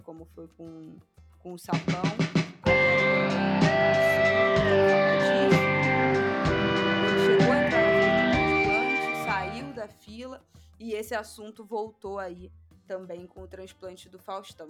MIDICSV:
0, 0, Header, 1, 5, 480
1, 0, Start_track
1, 0, Tempo, 630252
1, 582, Time_signature, 6, 3, 24, 8
1, 9668, End_track
2, 0, Start_track
2, 0, Title_t, "Flute"
2, 0, Program_c, 0, 73
2, 2020, Note_on_c, 0, 72, 99
2, 2475, Note_off_c, 0, 72, 0
2, 2764, Note_on_c, 0, 76, 90
2, 3482, Note_on_c, 0, 74, 87
2, 3493, Note_off_c, 0, 76, 0
2, 4183, Note_off_c, 0, 74, 0
2, 4187, Note_on_c, 0, 72, 78
2, 4699, Note_off_c, 0, 72, 0
2, 4923, Note_on_c, 0, 71, 85
2, 5621, Note_on_c, 0, 74, 90
2, 5633, Note_off_c, 0, 71, 0
2, 5865, Note_off_c, 0, 74, 0
2, 5872, Note_on_c, 0, 76, 98
2, 6347, Note_on_c, 0, 79, 97
2, 6358, Note_off_c, 0, 76, 0
2, 7543, Note_off_c, 0, 79, 0
2, 9668, End_track
3, 0, Start_track
3, 0, Title_t, "Overdriven electric guitar"
3, 0, Program_c, 1, 29
3, 2022, Note_on_c, 1, 43, 81
3, 2027, Note_on_c, 1, 50, 84
3, 2033, Note_on_c, 1, 55, 77
3, 2033, Note_on_c, 1, 60, 87
3, 2038, Note_on_c, 1, 62, 86
3, 2041, Note_on_c, 1, 67, 95
3, 2265, Note_off_c, 1, 67, 0
3, 2268, Note_on_c, 1, 67, 63
3, 2271, Note_off_c, 1, 62, 0
3, 2274, Note_on_c, 1, 62, 56
3, 2278, Note_off_c, 1, 60, 0
3, 2281, Note_on_c, 1, 60, 59
3, 2283, Note_off_c, 1, 55, 0
3, 2286, Note_on_c, 1, 55, 53
3, 2509, Note_off_c, 1, 50, 0
3, 2738, Note_off_c, 1, 62, 0
3, 2741, Note_off_c, 1, 67, 0
3, 2744, Note_off_c, 1, 60, 0
3, 2744, Note_on_c, 1, 67, 79
3, 2747, Note_on_c, 1, 62, 77
3, 2753, Note_on_c, 1, 60, 72
3, 2755, Note_off_c, 1, 55, 0
3, 2758, Note_on_c, 1, 50, 60
3, 2758, Note_on_c, 1, 55, 76
3, 2761, Note_off_c, 1, 43, 0
3, 2764, Note_on_c, 1, 43, 60
3, 2985, Note_off_c, 1, 55, 0
3, 2986, Note_off_c, 1, 60, 0
3, 2988, Note_on_c, 1, 55, 76
3, 2989, Note_off_c, 1, 62, 0
3, 2995, Note_on_c, 1, 60, 75
3, 2998, Note_on_c, 1, 62, 84
3, 3002, Note_off_c, 1, 67, 0
3, 3005, Note_on_c, 1, 67, 84
3, 3231, Note_off_c, 1, 67, 0
3, 3233, Note_off_c, 1, 62, 0
3, 3234, Note_on_c, 1, 67, 68
3, 3235, Note_off_c, 1, 50, 0
3, 3235, Note_off_c, 1, 60, 0
3, 3238, Note_off_c, 1, 43, 0
3, 3242, Note_on_c, 1, 62, 66
3, 3244, Note_on_c, 1, 60, 59
3, 3248, Note_off_c, 1, 55, 0
3, 3251, Note_on_c, 1, 55, 57
3, 3475, Note_on_c, 1, 43, 90
3, 3479, Note_off_c, 1, 60, 0
3, 3480, Note_off_c, 1, 55, 0
3, 3480, Note_off_c, 1, 62, 0
3, 3481, Note_on_c, 1, 50, 79
3, 3483, Note_on_c, 1, 55, 80
3, 3488, Note_on_c, 1, 60, 89
3, 3489, Note_on_c, 1, 62, 89
3, 3490, Note_off_c, 1, 67, 0
3, 3493, Note_on_c, 1, 67, 84
3, 3713, Note_off_c, 1, 67, 0
3, 3716, Note_on_c, 1, 67, 62
3, 3718, Note_off_c, 1, 62, 0
3, 3721, Note_off_c, 1, 60, 0
3, 3727, Note_on_c, 1, 62, 60
3, 3730, Note_on_c, 1, 60, 52
3, 3731, Note_off_c, 1, 55, 0
3, 3734, Note_on_c, 1, 55, 54
3, 3954, Note_off_c, 1, 43, 0
3, 3956, Note_off_c, 1, 50, 0
3, 4193, Note_off_c, 1, 62, 0
3, 4195, Note_off_c, 1, 67, 0
3, 4198, Note_off_c, 1, 60, 0
3, 4198, Note_on_c, 1, 67, 81
3, 4202, Note_on_c, 1, 62, 74
3, 4206, Note_off_c, 1, 55, 0
3, 4207, Note_on_c, 1, 60, 66
3, 4209, Note_on_c, 1, 55, 71
3, 4211, Note_on_c, 1, 43, 63
3, 4211, Note_on_c, 1, 50, 68
3, 4428, Note_off_c, 1, 55, 0
3, 4429, Note_off_c, 1, 60, 0
3, 4431, Note_on_c, 1, 55, 67
3, 4437, Note_off_c, 1, 62, 0
3, 4438, Note_on_c, 1, 60, 76
3, 4446, Note_on_c, 1, 62, 79
3, 4447, Note_off_c, 1, 67, 0
3, 4450, Note_on_c, 1, 67, 75
3, 4669, Note_off_c, 1, 62, 0
3, 4670, Note_off_c, 1, 67, 0
3, 4671, Note_off_c, 1, 60, 0
3, 4673, Note_on_c, 1, 67, 64
3, 4679, Note_on_c, 1, 62, 59
3, 4680, Note_on_c, 1, 60, 67
3, 4681, Note_off_c, 1, 43, 0
3, 4681, Note_off_c, 1, 50, 0
3, 4682, Note_off_c, 1, 55, 0
3, 4685, Note_on_c, 1, 55, 55
3, 4900, Note_off_c, 1, 62, 0
3, 4901, Note_off_c, 1, 60, 0
3, 4914, Note_on_c, 1, 40, 88
3, 4917, Note_off_c, 1, 55, 0
3, 4920, Note_on_c, 1, 52, 89
3, 4921, Note_on_c, 1, 47, 87
3, 4924, Note_on_c, 1, 55, 92
3, 4927, Note_on_c, 1, 59, 90
3, 4929, Note_off_c, 1, 67, 0
3, 4932, Note_on_c, 1, 67, 99
3, 5144, Note_off_c, 1, 59, 0
3, 5144, Note_off_c, 1, 67, 0
3, 5147, Note_on_c, 1, 67, 65
3, 5154, Note_on_c, 1, 59, 68
3, 5157, Note_off_c, 1, 52, 0
3, 5159, Note_off_c, 1, 55, 0
3, 5162, Note_on_c, 1, 55, 53
3, 5166, Note_on_c, 1, 52, 48
3, 5392, Note_off_c, 1, 40, 0
3, 5395, Note_off_c, 1, 47, 0
3, 5619, Note_off_c, 1, 59, 0
3, 5622, Note_off_c, 1, 67, 0
3, 5624, Note_off_c, 1, 52, 0
3, 5625, Note_on_c, 1, 67, 82
3, 5628, Note_on_c, 1, 59, 79
3, 5630, Note_off_c, 1, 55, 0
3, 5633, Note_on_c, 1, 52, 63
3, 5633, Note_on_c, 1, 55, 72
3, 5640, Note_on_c, 1, 47, 69
3, 5643, Note_on_c, 1, 40, 64
3, 5848, Note_off_c, 1, 52, 0
3, 5857, Note_on_c, 1, 52, 79
3, 5860, Note_off_c, 1, 59, 0
3, 5862, Note_off_c, 1, 55, 0
3, 5865, Note_on_c, 1, 55, 75
3, 5869, Note_on_c, 1, 59, 67
3, 5872, Note_off_c, 1, 67, 0
3, 5875, Note_on_c, 1, 67, 81
3, 6099, Note_off_c, 1, 67, 0
3, 6101, Note_off_c, 1, 59, 0
3, 6102, Note_on_c, 1, 67, 68
3, 6110, Note_on_c, 1, 59, 66
3, 6113, Note_off_c, 1, 47, 0
3, 6113, Note_off_c, 1, 52, 0
3, 6115, Note_off_c, 1, 40, 0
3, 6115, Note_off_c, 1, 55, 0
3, 6118, Note_on_c, 1, 55, 59
3, 6122, Note_on_c, 1, 52, 55
3, 6334, Note_off_c, 1, 59, 0
3, 6337, Note_off_c, 1, 52, 0
3, 6340, Note_on_c, 1, 51, 88
3, 6346, Note_off_c, 1, 55, 0
3, 6349, Note_on_c, 1, 58, 91
3, 6354, Note_off_c, 1, 67, 0
3, 6355, Note_on_c, 1, 63, 87
3, 6357, Note_on_c, 1, 67, 94
3, 6569, Note_off_c, 1, 67, 0
3, 6578, Note_on_c, 1, 67, 61
3, 6580, Note_off_c, 1, 63, 0
3, 6588, Note_off_c, 1, 58, 0
3, 6589, Note_on_c, 1, 63, 61
3, 6597, Note_on_c, 1, 58, 52
3, 6822, Note_off_c, 1, 51, 0
3, 7043, Note_off_c, 1, 67, 0
3, 7047, Note_off_c, 1, 63, 0
3, 7052, Note_on_c, 1, 67, 68
3, 7056, Note_on_c, 1, 63, 64
3, 7057, Note_off_c, 1, 58, 0
3, 7067, Note_on_c, 1, 58, 69
3, 7069, Note_on_c, 1, 51, 62
3, 7282, Note_off_c, 1, 51, 0
3, 7291, Note_off_c, 1, 58, 0
3, 7291, Note_on_c, 1, 51, 71
3, 7293, Note_off_c, 1, 63, 0
3, 7298, Note_off_c, 1, 67, 0
3, 7300, Note_on_c, 1, 58, 78
3, 7303, Note_on_c, 1, 63, 74
3, 7307, Note_on_c, 1, 67, 89
3, 7528, Note_off_c, 1, 67, 0
3, 7534, Note_off_c, 1, 63, 0
3, 7537, Note_on_c, 1, 67, 65
3, 7543, Note_on_c, 1, 63, 64
3, 7545, Note_off_c, 1, 58, 0
3, 7554, Note_on_c, 1, 58, 57
3, 7761, Note_off_c, 1, 51, 0
3, 7765, Note_off_c, 1, 67, 0
3, 7768, Note_off_c, 1, 63, 0
3, 7773, Note_off_c, 1, 58, 0
3, 9668, End_track
4, 0, Start_track
4, 0, Title_t, "Fingered electric bass"
4, 0, Program_c, 2, 33
4, 2028, Note_on_c, 2, 31, 79
4, 2227, Note_off_c, 2, 31, 0
4, 2756, Note_on_c, 2, 31, 86
4, 3348, Note_off_c, 2, 31, 0
4, 3479, Note_on_c, 2, 31, 90
4, 3674, Note_off_c, 2, 31, 0
4, 4201, Note_on_c, 2, 31, 91
4, 4790, Note_off_c, 2, 31, 0
4, 4915, Note_on_c, 2, 28, 93
4, 5111, Note_off_c, 2, 28, 0
4, 5633, Note_on_c, 2, 28, 90
4, 6224, Note_off_c, 2, 28, 0
4, 6347, Note_on_c, 2, 39, 84
4, 6545, Note_off_c, 2, 39, 0
4, 7064, Note_on_c, 2, 39, 88
4, 7655, Note_off_c, 2, 39, 0
4, 9668, End_track
5, 0, Start_track
5, 0, Title_t, "Drums"
5, 1314, Note_on_c, 9, 38, 69
5, 1390, Note_off_c, 9, 38, 0
5, 1431, Note_on_c, 9, 38, 67
5, 1508, Note_off_c, 9, 38, 0
5, 1551, Note_on_c, 9, 38, 77
5, 1627, Note_off_c, 9, 38, 0
5, 1671, Note_on_c, 9, 38, 77
5, 1747, Note_off_c, 9, 38, 0
5, 1792, Note_on_c, 9, 38, 88
5, 1869, Note_off_c, 9, 38, 0
5, 2029, Note_on_c, 9, 36, 94
5, 2029, Note_on_c, 9, 42, 66
5, 2105, Note_off_c, 9, 42, 0
5, 2106, Note_off_c, 9, 36, 0
5, 2269, Note_on_c, 9, 42, 56
5, 2345, Note_off_c, 9, 42, 0
5, 2513, Note_on_c, 9, 42, 54
5, 2589, Note_off_c, 9, 42, 0
5, 2751, Note_on_c, 9, 42, 82
5, 2756, Note_on_c, 9, 38, 96
5, 2827, Note_off_c, 9, 42, 0
5, 2832, Note_off_c, 9, 38, 0
5, 3000, Note_on_c, 9, 42, 68
5, 3076, Note_off_c, 9, 42, 0
5, 3236, Note_on_c, 9, 42, 59
5, 3312, Note_off_c, 9, 42, 0
5, 3475, Note_on_c, 9, 36, 103
5, 3475, Note_on_c, 9, 42, 76
5, 3551, Note_off_c, 9, 36, 0
5, 3551, Note_off_c, 9, 42, 0
5, 3720, Note_on_c, 9, 42, 59
5, 3796, Note_off_c, 9, 42, 0
5, 3958, Note_on_c, 9, 42, 53
5, 4035, Note_off_c, 9, 42, 0
5, 4197, Note_on_c, 9, 42, 78
5, 4203, Note_on_c, 9, 38, 101
5, 4273, Note_off_c, 9, 42, 0
5, 4279, Note_off_c, 9, 38, 0
5, 4440, Note_on_c, 9, 42, 57
5, 4516, Note_off_c, 9, 42, 0
5, 4680, Note_on_c, 9, 42, 51
5, 4756, Note_off_c, 9, 42, 0
5, 4913, Note_on_c, 9, 36, 107
5, 4914, Note_on_c, 9, 42, 73
5, 4989, Note_off_c, 9, 36, 0
5, 4991, Note_off_c, 9, 42, 0
5, 5150, Note_on_c, 9, 42, 56
5, 5226, Note_off_c, 9, 42, 0
5, 5391, Note_on_c, 9, 42, 55
5, 5467, Note_off_c, 9, 42, 0
5, 5631, Note_on_c, 9, 42, 71
5, 5636, Note_on_c, 9, 38, 105
5, 5707, Note_off_c, 9, 42, 0
5, 5712, Note_off_c, 9, 38, 0
5, 5868, Note_on_c, 9, 42, 60
5, 5944, Note_off_c, 9, 42, 0
5, 6106, Note_on_c, 9, 42, 51
5, 6183, Note_off_c, 9, 42, 0
5, 6341, Note_on_c, 9, 42, 74
5, 6346, Note_on_c, 9, 36, 96
5, 6417, Note_off_c, 9, 42, 0
5, 6422, Note_off_c, 9, 36, 0
5, 6577, Note_on_c, 9, 42, 57
5, 6584, Note_on_c, 9, 36, 75
5, 6653, Note_off_c, 9, 42, 0
5, 6660, Note_off_c, 9, 36, 0
5, 6819, Note_on_c, 9, 42, 55
5, 6895, Note_off_c, 9, 42, 0
5, 7069, Note_on_c, 9, 38, 56
5, 7145, Note_off_c, 9, 38, 0
5, 7304, Note_on_c, 9, 48, 70
5, 7380, Note_off_c, 9, 48, 0
5, 7423, Note_on_c, 9, 47, 67
5, 7499, Note_off_c, 9, 47, 0
5, 7546, Note_on_c, 9, 45, 75
5, 7622, Note_off_c, 9, 45, 0
5, 7667, Note_on_c, 9, 43, 75
5, 7743, Note_off_c, 9, 43, 0
5, 9668, End_track
0, 0, End_of_file